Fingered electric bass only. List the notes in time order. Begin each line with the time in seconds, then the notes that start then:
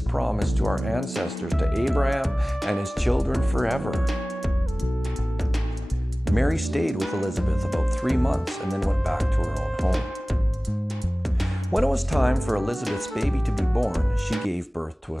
0.06 A#1
0.42 C2
1.52 D2
2.25 C2
2.97 E1
3.35 F#1
4.45 E1
4.82 B1
5.18 A1
5.91 B1
6.28 E2
7.37 F#2
8.10 E2
8.83 F#1
9.20 G#1
10.30 G#1
10.67 G#2
11.03 F2
11.40 F#2
11.77 F1
12.13 G1
13.23 A1
13.96 G1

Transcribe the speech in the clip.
promise to our ancestors, to Abraham and his children forever. Mary stayed with Elizabeth about three months and then went back to her own home. When it was time for Elizabeth's baby to be born, she gave birth to a